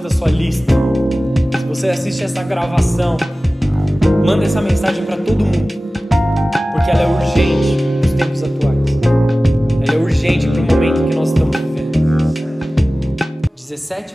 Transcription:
Already playing: G#3 C#4 D#4 F4 C5
0.11 kick, closed hi-hat
0.26 B1, kick, closed hi-hat
0.54 closed hi-hat
0.68 C2 C3 A#3 C#4 E4, kick, closed hi-hat
0.72 C5
0.95 closed hi-hat
1.11 closed hi-hat
1.36 muted fretless electric bass stroke, kick, closed hi-hat
1.52 cross-stick, closed hi-hat
1.77 closed hi-hat
1.93 closed hi-hat
2.19 closed hi-hat
2.36 closed hi-hat
2.62 muted fretless electric bass stroke, cross-stick
2.77 A#1, kick, closed hi-hat
3.02 closed hi-hat
3.19 cross-stick, closed hi-hat
3.44 kick, closed hi-hat
3.61 G1, closed hi-hat
3.87 closed hi-hat
4.01 G#1 G3 G#3 D#4 F4 A#4, kick, closed hi-hat
4.06 C5
4.29 closed hi-hat
4.45 closed hi-hat
4.69 muted fretless electric bass stroke, kick, closed hi-hat
4.86 cross-stick, closed hi-hat
5.11 closed hi-hat
5.28 G1, closed hi-hat
5.53 closed hi-hat
5.70 closed hi-hat
5.95 muted fretless electric bass stroke, cross-stick, closed hi-hat
6.11 G#1 F5 A#5, kick, closed hi-hat
6.37 G5, closed hi-hat
6.53 G#5, cross-stick, closed hi-hat
6.78 F5, kick, cross-stick
6.93 C2 D#5, kick, open hi-hat
7.21 C5, closed hi-hat
7.35 C#2 C#3 C#4 D#4 F4 G4, kick, closed hi-hat, crash
7.39 C5
7.62 closed hi-hat
7.79 closed hi-hat
8.03 C2, kick, closed hi-hat
8.19 cross-stick, closed hi-hat
8.45 muted fretless electric bass stroke, closed hi-hat
8.61 C#2, closed hi-hat
8.87 closed hi-hat
9.02 A#1 A#2 A#3 C4 G#4, closed hi-hat
9.06 C5
9.10 C#4
9.29 cross-stick
9.45 G#1, kick, closed hi-hat
9.70 closed hi-hat
9.86 cross-stick, closed hi-hat
10.11 kick, closed hi-hat
10.29 D2, closed hi-hat
10.55 closed hi-hat
10.68 D#2 D#3 A#3 C#4 F4 G4, kick, closed hi-hat
10.73 C5
10.96 closed hi-hat
11.12 closed hi-hat
11.36 C#2, kick, closed hi-hat
11.53 cross-stick, closed hi-hat
11.77 muted fretless electric bass stroke, closed hi-hat
11.94 D#2, closed hi-hat
12.19 closed hi-hat
12.36 closed hi-hat
12.61 muted fretless electric bass stroke, cross-stick
12.77 C2, kick, closed hi-hat
13.02 closed hi-hat
13.18 cross-stick, closed hi-hat
13.44 kick, closed hi-hat

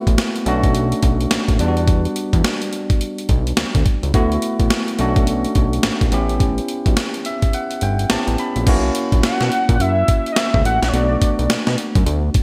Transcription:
Already playing: A3 B3 E4 F#4
0.07 A1, kick, closed hi-hat
0.18 snare, closed hi-hat
0.36 closed hi-hat
0.46 B1 A3 C#4 D4 F#4, closed hi-hat
0.64 kick, closed hi-hat
0.75 closed hi-hat
0.92 closed hi-hat
1.03 B1, kick, closed hi-hat
1.21 closed hi-hat
1.31 A1, snare, closed hi-hat
1.48 A1, kick, closed hi-hat
1.59 E2 G3 B3 D4 F4, closed hi-hat
1.68 F#4
1.77 closed hi-hat
1.88 kick, closed hi-hat
2.05 closed hi-hat
2.16 closed hi-hat
2.33 E2, kick, closed hi-hat
2.44 snare, closed hi-hat
2.62 closed hi-hat
2.73 closed hi-hat
2.90 kick, closed hi-hat
3.01 closed hi-hat
3.18 closed hi-hat
3.29 B1, kick, closed hi-hat
3.47 closed hi-hat
3.57 D2, snare, closed hi-hat
3.75 D2, kick, closed hi-hat
3.86 kick, closed hi-hat
4.03 C#2, closed hi-hat
4.14 D2 A3 B3 E4 F#4, kick, closed hi-hat
4.32 closed hi-hat
4.42 closed hi-hat
4.60 A1, kick, closed hi-hat
4.70 snare, closed hi-hat
4.88 closed hi-hat
4.99 B1 A3 C#4 D4 F#4, closed hi-hat
5.16 kick, closed hi-hat
5.27 closed hi-hat
5.45 closed hi-hat
5.55 B1, kick, closed hi-hat
5.73 closed hi-hat
5.83 A1, snare, closed hi-hat
6.01 A1, kick, closed hi-hat
6.12 A1 B3 C#4 E4 G4, closed hi-hat
6.29 closed hi-hat
6.40 kick, closed hi-hat
6.58 closed hi-hat
6.68 closed hi-hat
6.86 B1, kick, closed hi-hat
6.97 snare, closed hi-hat
7.14 closed hi-hat
7.25 E5, closed hi-hat
7.42 kick, closed hi-hat
7.53 F#5, closed hi-hat
7.71 closed hi-hat
7.81 G1 G5, closed hi-hat
7.99 closed hi-hat
8.10 A1 B3 C#4 E4 G4 A5, snare, closed hi-hat
8.28 A1, closed hi-hat
8.38 B5, closed hi-hat
8.56 A#1, closed hi-hat
8.67 B1 A#3 C#4 E4 F#4, kick, closed hi-hat, crash
8.95 closed hi-hat
9.12 A#1, kick, closed hi-hat
9.23 F#5, snare, closed hi-hat
9.41 B2, snare
9.52 closed hi-hat
9.69 A#2, kick, closed hi-hat
9.80 F#2 E5, closed hi-hat
10.08 kick, closed hi-hat
10.26 closed hi-hat
10.32 D#5
10.36 E5, snare, closed hi-hat
10.54 C#2, kick
10.65 A1 F#5, closed hi-hat
10.82 A#1, snare, closed hi-hat
10.88 C#5
10.93 B1 A3 B3 D4 F#4 D5, closed hi-hat
11.22 kick, closed hi-hat
11.39 B1, closed hi-hat
11.50 snare, closed hi-hat
11.67 B2, snare
11.78 closed hi-hat
11.95 F#2, kick, closed hi-hat
12.06 D2, closed hi-hat
12.34 kick, closed hi-hat

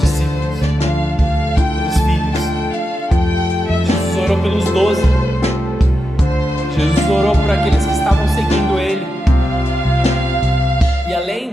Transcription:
0.03 D2 D3 F3 A3 D4 A4 C5, kick, crash
0.42 closed hi-hat
0.62 D2 D5, snare
0.80 D4 F4 F5, snare, closed hi-hat
1.18 D2 F5, kick, closed hi-hat
1.57 D4 E4 F4 G5, kick, closed hi-hat
1.96 D2 A5, kick, closed hi-hat
2.34 D4 F4 G5, snare, closed hi-hat
2.73 F5, closed hi-hat
3.11 F2 C3 F3 G3 G5, kick, closed hi-hat
3.50 closed hi-hat
3.69 F2 E5
3.88 F4 G4 A4 D5, snare, closed hi-hat
4.26 F2 C5, closed hi-hat
4.65 F4 G4 A4, closed hi-hat
5.04 C2, kick, closed hi-hat
5.42 F4 G4 A4, snare, closed hi-hat
5.81 C2, kick, closed hi-hat
6.19 D2 D3 F3 D4 C5, kick, closed hi-hat
6.57 closed hi-hat
6.77 D2 D5, snare
6.96 D4 F4 F5, snare, closed hi-hat
7.33 D2 F5, kick, closed hi-hat
7.72 D4 E4 F4 G5, kick, closed hi-hat
8.11 D2 A5, kick, closed hi-hat
8.50 D4 F4 G5, snare, closed hi-hat
8.89 F5, closed hi-hat
9.26 C2 C3 G3 F4, kick, closed hi-hat
9.65 closed hi-hat
9.85 C2
10.04 C4 F4 G4, snare, closed hi-hat
10.42 C2, closed hi-hat
10.81 kick, crash

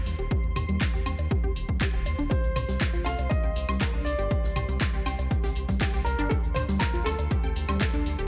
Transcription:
Already playing: C5 C6
0.06 D#2, open hi-hat
0.19 D#1 G4, closed hi-hat
0.31 G4, kick, closed hi-hat, high bongo
0.44 D#2, closed hi-hat
0.56 D#2 G4, mid tom, open hi-hat, high woodblock
0.69 D#2 G3, closed hi-hat
0.81 kick, clap, closed hi-hat
0.94 D#2 G4, closed hi-hat
1.06 D#2 G5, open hi-hat, high conga, high woodblock
1.19 D#2, closed hi-hat, high bongo
1.31 G4, kick, closed hi-hat
1.44 D#2 G4, closed hi-hat, high conga
1.56 D#1, open hi-hat
1.69 D#2 G3, kick, closed hi-hat, high conga
1.81 G4, kick, clap, closed hi-hat
1.94 D#1 G4, closed hi-hat
2.06 D#2, open hi-hat, high bongo
2.19 D#1 D4, closed hi-hat
2.30 G4 C5, kick, closed hi-hat, shaker
2.44 C2, closed hi-hat, shaker
2.56 C2 C5, closed hi-hat, mid tom, open hi-hat, high woodblock
2.69 C2 G3, snare, closed hi-hat, shaker
2.81 kick, snare, clap, closed hi-hat, shaker
2.94 C2 F4, closed hi-hat, shaker
3.05 C2 A4 F5, snare, closed hi-hat, open hi-hat, high conga, high woodblock
3.19 C2, closed hi-hat, high bongo, shaker
3.30 G4 D#5, kick, closed hi-hat, shaker
3.44 C2 G5, closed hi-hat, high conga, shaker
3.56 C2, closed hi-hat, open hi-hat
3.69 C2 G3, snare, closed hi-hat, high conga, high woodblock, shaker
3.81 A#4, kick, snare, clap, closed hi-hat, shaker
3.94 C2 D4, closed hi-hat, shaker
4.05 C2 D5, closed hi-hat, open hi-hat
4.19 G1 G4, closed hi-hat, shaker
4.31 G4, kick, closed hi-hat, high bongo, shaker
4.44 C2, snare, closed hi-hat, shaker
4.56 C2 G4, closed hi-hat, mid tom, open hi-hat, high woodblock
4.69 C2 G3, closed hi-hat, shaker
4.81 kick, snare, clap, closed hi-hat, shaker
4.94 C2 G4, closed hi-hat, shaker
5.05 C2 G5, closed hi-hat, open hi-hat, high conga, high woodblock
5.19 C2, closed hi-hat, high bongo, shaker
5.31 G4, kick, closed hi-hat, shaker
5.44 C2 G4, snare, closed hi-hat, high conga, shaker
5.55 C2, closed hi-hat, open hi-hat
5.68 C2 G3, kick, snare, closed hi-hat, high conga, shaker
5.81 G4, kick, snare, clap, closed hi-hat, shaker
5.93 C2 G4, snare, closed hi-hat, shaker
6.05 C2 A#4, closed hi-hat, open hi-hat, high bongo
6.19 G1 D4, closed hi-hat, shaker
6.29 G4 A4, kick, closed hi-hat, shaker
6.43 D2, closed hi-hat, shaker
6.54 D2 C5, closed hi-hat, mid tom, open hi-hat, high woodblock
6.68 D2 G3, snare, closed hi-hat, shaker
6.79 A#4, kick, snare, clap, closed hi-hat, shaker
6.94 D2 F4, closed hi-hat, shaker
7.04 D2 A4, snare, closed hi-hat, open hi-hat, high conga, high woodblock
7.19 D2, closed hi-hat, high bongo, shaker
7.31 G4, kick, closed hi-hat, shaker
7.44 D2 G5, closed hi-hat, high conga, shaker
7.55 D2, closed hi-hat, open hi-hat
7.68 D2 G3, snare, closed hi-hat, high conga, high woodblock, shaker
7.80 A4, kick, snare, clap, closed hi-hat, shaker
7.94 D2 D4, closed hi-hat, shaker
8.06 D2, closed hi-hat, open hi-hat
8.19 D1 G4, closed hi-hat, shaker

